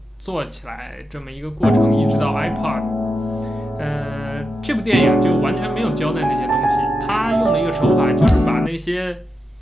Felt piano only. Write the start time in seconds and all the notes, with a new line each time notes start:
1.63 A2 G#3
1.70 B3 C#4
1.77 E4
4.93 B2 G#3
5.00 D4 C#5
5.06 F#4
6.22 G#5
6.49 A5
6.63 G#5
7.31 E5
7.45 D5
7.83 B2 G#3 C#5
7.88 D4 F#4
8.21 E3 A3
8.28 B3 D4
8.35 F#4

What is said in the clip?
做起来这么一个过程，一直到 iPod，呃，这部电影就完全没有交代那些东西。他用了一个手法，就是把那些，